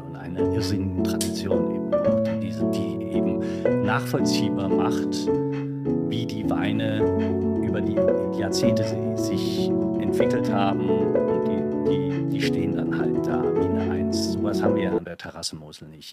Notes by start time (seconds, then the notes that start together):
Already playing: C#3 E3 B3 E4 G#4 A4
0.38 F#2 A4
0.97 F#3 A3 E4
1.51 F#3 A3 E4 B4
1.92 D5
2.04 A2 C#5
2.60 F#3 A3 E4
3.14 F#3 A3 E4
3.65 B2 B4
4.19 F#3 A3 D4
4.70 F#3 A3 D4 A4
5.27 C#3 A4
5.85 E3 B3 C#4 G#4
6.43 E3 B3 C#4
7.00 F#2 A4
7.16 A3
7.29 F#4
7.43 A3
7.56 E4
7.68 F#3
7.83 E4
7.97 F#3 C#5
8.08 E4 B4
8.24 F#3
8.38 E4
8.51 F#4
8.63 A2 C#5
8.77 A3
8.91 F#4
9.05 A3
9.18 E4
9.32 F#3
9.45 E4
9.58 F#3
9.70 E4
9.82 F#3
9.95 E4
10.08 F#4
10.20 B2 B4
10.35 D4
10.47 A3
10.60 D4
10.73 F#4
10.88 A3 A4
11.01 F#4 G#4
11.15 A3 B4
11.28 F#4 A4
11.44 A3
11.57 F#4
11.72 D4
11.85 C#3 A4
12.02 C#4
12.17 E3
12.31 C#4
12.42 B3 G#4
12.58 E3
12.73 B3
12.87 E3
12.99 B3 F#4
13.15 E3 E4
13.28 B3 F#4
13.43 E3 G#4
13.56 F#2 A4
13.71 A3
13.86 F#4
13.98 A3
14.12 E4
14.27 F#3
14.41 E4
14.53 F#3
14.66 E4 B4
14.81 F#3
14.92 E4 A4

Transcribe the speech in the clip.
und eine irrsinnigen Tradition eben auch, die diese, die eben nachvollziehbar macht, wie die Weine über die Jahrzehnte sich entwickelt haben und die, die, die stehen dann halt da wie eine Eins. Sowas haben wir ja an der Terrassenmosel nicht.